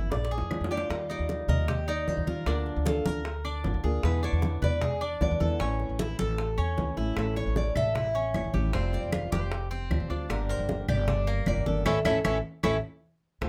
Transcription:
Already playing: G1 E3 A3 C#4 E4
0.11 A#1 D5, muted steel-string acoustic guitar stroke, high bongo, high conga
0.25 high bongo
0.31 G#4, high conga
0.38 F2, low bongo
0.50 F3 G#3 D4 F4, low bongo, high conga, claves
0.61 F2, low bongo
0.70 G#3 D4 F4 G4 D5, high conga
0.77 low bongo
0.89 D#2 D#3 G3 D#4 F4 A#4, high bongo, high conga
1.10 D#4 D5, high bongo, high conga
1.19 D#2
1.29 high bongo, high conga
1.48 D#2 A#4 D#5, high bongo, high conga, low conga
1.68 G4, muted steel-string acoustic guitar stroke, high bongo, high conga, low conga
1.88 D#4 D5, high conga
2.07 C2 D#3 G3 D#4 F4 C5, high bongo, low bongo, high conga
2.17 D#2
2.27 D#2 G3 D#4 F4 A#4, high bongo, high conga
2.46 D2 D3 A#3 D4 F4 A#4, high bongo, high conga
2.66 high bongo, high conga
2.76 D2
2.86 F4 A4, high bongo, high conga
3.05 D2 A#4, high bongo, high conga
3.25 muted steel-string acoustic guitar stroke, high bongo, high conga
3.45 D4, high conga
3.64 G1 D3 A#3 D4 F4, high bongo, low bongo, high conga
3.74 D2
3.84 D2 A#3 D4 F4 G#4, high bongo, high conga
4.03 E2 B2 D3 G#3 B3 E4 B4, high bongo, high conga
4.23 D4 C#5, high bongo, high conga
4.33 E2
4.42 high bongo, high conga
4.62 E2 B4 D5, high bongo, high conga, low conga
4.81 G#4, muted steel-string acoustic guitar stroke, high bongo, high conga, low conga
5.01 D4, high conga
5.20 D2 D3 G#3 B3 E4 D5, high bongo, low bongo, high conga
5.31 E2
5.40 E2 D3 G#3 B3 E4 A4, high bongo, high conga
5.59 A1 E3 A3 C#4 E4 C#5, high bongo, high conga
5.79 high bongo, high conga
5.89 A1
5.99 E4 A4, high bongo, high conga
6.19 A1 A4, high bongo, high conga
6.38 muted steel-string acoustic guitar stroke, high bongo, high conga
6.58 E2 C#4, high conga
6.77 C#2 E3 A3 C#4 E4, high bongo, low bongo, high conga
6.97 A1 A3 C#4 E4, high bongo, high conga
7.16 A1 E3 A3 C#4 E4 A4, high bongo, high conga, claves
7.36 C#5, high bongo, high conga
7.46 A1
7.56 D5, high bongo, high conga
7.76 A1 A4 E5, high bongo, high conga, low conga, claves
7.95 E4, muted steel-string acoustic guitar stroke, high bongo, high conga, low conga
8.15 C#4, high conga
8.34 G1 E3 A3 C#4 E4 C#5, high bongo, low bongo, high conga, claves
8.44 A1
8.53 A1 A3 C#4 E4 G4, high bongo, high conga
8.72 F1 F3 G3 C4 F4 C5, high bongo, high conga
8.93 D5, high bongo, high conga
9.03 F1
9.12 F4, high bongo, high conga, claves
9.32 F1 G4 C5, high bongo, high conga
9.51 muted steel-string acoustic guitar stroke, high bongo, high conga
9.71 C4, high conga
9.90 D2 F3 G3 C4 F4, high bongo, low bongo, high conga, claves
10.00 F1
10.09 D2 G3 C4 D4 F4, high bongo, high conga
10.29 G1 D3 G3 A#3 D4 G4 A#4, high bongo, high conga, claves
10.49 A#4 C5, high bongo, high conga
10.59 G1
10.69 high bongo, high conga
10.88 G1 G4 D5, high bongo, high conga, low conga, claves
11.08 D4, muted steel-string acoustic guitar stroke, high bongo, high conga, low conga
11.27 A#3, high conga
11.46 E1 G3 A#3 D4 G4 D5, high bongo, low bongo, high conga, claves
11.56 G1
11.66 G1 G3 A#3 D4 G4 A4, high bongo, high conga
11.86 A1 E3 A3 C#4 E4 A4 C#5 E5, low bongo, high conga, claves
12.05 A1 E3 A3 C#4 E4 A4 C#5 E5, low bongo, high conga, claves
12.24 A1 E3 A3 C#4 E4 A4 C#5 E5, low bongo, high conga, claves
12.63 A1 E3 A3 C#4 E4 A4 C#5 E5, low bongo, high conga, claves
13.41 D2 D3 A3 C4 F4, high bongo, high conga, claves

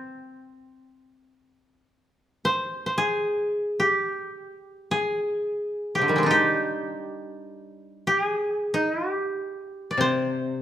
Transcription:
Already playing: C4
2.45 C5
2.86 C5
2.98 G#4
3.80 G4
4.91 G#4
5.95 C3 G4
6.02 D3
6.08 D#3 G3
6.16 G#3 C4
6.23 D4 D#4
6.31 G4
8.07 G4
8.22 G#4
8.74 D#4
9.11 G4
9.91 D5
9.97 C3 C5

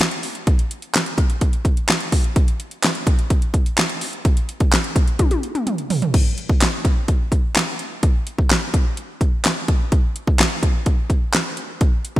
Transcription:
0.00 snare, clap, closed hi-hat
0.11 closed hi-hat
0.23 open hi-hat
0.35 closed hi-hat
0.47 kick, closed hi-hat
0.59 closed hi-hat
0.71 closed hi-hat
0.82 closed hi-hat
0.94 snare, clap, closed hi-hat
1.06 closed hi-hat
1.18 kick, closed hi-hat
1.30 closed hi-hat
1.41 kick, closed hi-hat
1.53 closed hi-hat
1.65 kick, closed hi-hat
1.77 closed hi-hat
1.89 snare, clap, closed hi-hat
2.00 closed hi-hat
2.12 kick, open hi-hat
2.24 closed hi-hat
2.36 kick, closed hi-hat
2.48 closed hi-hat
2.60 closed hi-hat
2.71 closed hi-hat
2.83 snare, clap, closed hi-hat
2.95 closed hi-hat
3.07 kick, closed hi-hat
3.19 closed hi-hat
3.30 kick, closed hi-hat
3.42 closed hi-hat
3.54 kick, closed hi-hat
3.66 closed hi-hat
3.78 snare, clap, closed hi-hat
3.89 closed hi-hat
4.01 open hi-hat
4.13 closed hi-hat
4.25 kick, closed hi-hat
4.37 closed hi-hat
4.49 closed hi-hat
4.60 kick, closed hi-hat
4.72 snare, clap, closed hi-hat
4.84 closed hi-hat
4.96 kick, closed hi-hat
5.08 closed hi-hat
5.19 kick, closed hi-hat, high tom
5.31 closed hi-hat, high tom
5.43 closed hi-hat
5.55 closed hi-hat, mid tom
5.67 closed hi-hat, mid tom
5.78 closed hi-hat
5.90 floor tom, open hi-hat
6.02 closed hi-hat, floor tom
6.14 kick, closed hi-hat, crash
6.38 closed hi-hat
6.49 kick
6.61 snare, clap, closed hi-hat
6.85 kick, closed hi-hat
7.08 kick, closed hi-hat
7.32 kick, closed hi-hat
7.56 snare, clap, closed hi-hat
7.79 closed hi-hat
8.03 kick, closed hi-hat
8.27 closed hi-hat
8.38 kick
8.50 snare, clap, closed hi-hat
8.74 kick, closed hi-hat
8.97 closed hi-hat
9.21 kick, closed hi-hat
9.45 snare, clap, closed hi-hat
9.68 kick, closed hi-hat
9.92 kick, closed hi-hat
10.16 closed hi-hat
10.27 kick
10.39 snare, clap, closed hi-hat
10.63 kick, closed hi-hat
10.86 kick, closed hi-hat
11.10 kick, closed hi-hat
11.34 snare, clap, closed hi-hat
11.57 closed hi-hat
11.81 kick, closed hi-hat
12.05 closed hi-hat

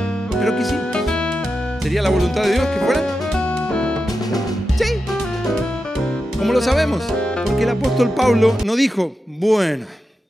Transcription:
Already playing: G2 A#3
0.28 G#2 F#3 G#3 A3 B3 D#4 F#4, kick
0.32 B3, ride
0.69 F#2, kick, hi-hat pedal, ride
0.93 F#3 G#3 B3 D#4 G#4, ride
1.06 D#2 E4, kick, hi-hat pedal
1.32 ride
1.44 B1 B3, kick, ride
1.82 C#2, kick, hi-hat pedal, ride
2.04 F#3 A3 C#4 D#4 G#4, ride
2.15 D#2 A#3 B3, kick, hi-hat pedal
2.43 muted upright bass stroke, snare, ride
2.56 E2 C#4, kick, ride
2.81 F#3 B3 D#4 E4 G#4, muted upright bass stroke
2.94 F#2, kick, hi-hat pedal, ride
3.07 snare
3.20 D#4, snare
3.32 D#2 F#4, kick, hi-hat pedal, ride
3.57 ride
3.69 D2 F#3 C4 D4 E4 A4, mid tom
3.83 mid tom
3.96 mid tom
4.07 A2, snare, hi-hat pedal
4.21 snare
4.31 G3 B3 D4 F4 G4, snare
4.45 G2, snare
4.57 F2
4.69 D2, kick, crash
4.82 C2, kick
5.07 G4, snare, ride
5.20 A1, kick, hi-hat pedal, ride
5.25 F4
5.32 snare
5.44 G3 C4 D4 D#4 E4 B4, snare, ride
5.57 B1, kick, hi-hat pedal, ride
5.61 E4
5.82 D4, muted upright bass stroke
5.95 C2 G3 C4 D4 E4 A#4, kick, ride
5.99 C4
6.20 E3, muted upright bass stroke
6.33 D2, kick, hi-hat pedal, ride
6.38 G3
6.60 A#3
6.71 E2, kick, ride
6.75 A3
6.99 A#3
7.08 F2 G#3 C4 D#4 F4 G4, kick, ride
7.13 C4
7.36 F3
7.46 C2 G#3 C4 D#4 F4 G#4, kick, hi-hat pedal, ride
7.84 C3 G#3 C4 D#4 F4 G4, kick, hi-hat pedal, ride
8.09 muted upright bass stroke
8.21 G#2 G#3 A#3 C4 D#4 F#4, kick, ride
8.47 snare
8.59 F#2, kick, snare, hi-hat pedal, ride

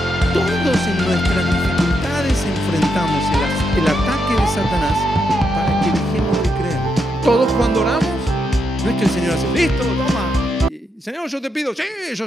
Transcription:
Already playing: F1 F2 C3 F3 A3 C4 A4 F5
0.21 F1 F2 C3 F3 D4, kick, ride
0.47 F1 G5, ride
0.72 F1 G5, snare, ride
0.99 F1 F5, ride
1.06 E5
1.14 F5
1.25 F1, kick, ride
1.52 F1, kick, ride
1.65 kick
1.77 C2, snare, ride
1.91 kick
2.03 F1 F2 C3 F3, ride
2.29 G1 G2 D3 G3, kick, ride
2.55 G1, ride
2.82 G1 A4, snare, ride
3.08 ride
3.34 G1 C5, kick, ride
3.60 G1, kick, ride
3.73 kick
3.86 G1 D5, snare, ride
3.99 kick
4.11 G1 G2 D3 G3, ride
4.37 G1 G2 D3 G3 A4, kick, high tom
4.64 G1, high tom
4.77 kick
4.89 G1, kick
5.15 G1, mid tom
5.29 snare
5.39 G1 G4, kick, mid tom
5.67 G1, mid tom
5.81 snare
5.93 D2, snare
6.19 A#1 G2 D3 G3, floor tom
6.33 snare
6.45 C2 C3 G4, kick, closed hi-hat
6.70 G1 C3, closed hi-hat
6.85 A4
6.96 C2 C4, snare, closed hi-hat
7.22 E3 G3 C4 A#4, closed hi-hat
7.48 C2 C3 C5, closed hi-hat
7.62 kick
7.75 C2 C4 A#4, closed hi-hat
8.00 C2 G3 A4, snare, closed hi-hat
8.27 C3 C4 G4, kick, closed hi-hat
8.53 C2 C3, kick, closed hi-hat
8.79 C3 E3 G3 C4, closed hi-hat
9.04 C2 C4, snare, closed hi-hat
9.31 C2 G3, closed hi-hat
9.45 snare
9.56 C2 C3 A#4, closed hi-hat
9.70 kick
9.82 C2 C4, snare, closed hi-hat
9.97 C5
10.08 C2 G3, snare, closed hi-hat
10.34 C4 D5, kick, closed hi-hat
10.60 C2 C3 E3 G3 C4 E5, kick, closed hi-hat

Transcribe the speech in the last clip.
todos en nuestras dificultades enfrentamos el ataque de Satanás para que dejemos de creer. Todos cuando oramos, no es que el Señor hace, listo, toma, y, Señor, yo te pido, sí, yo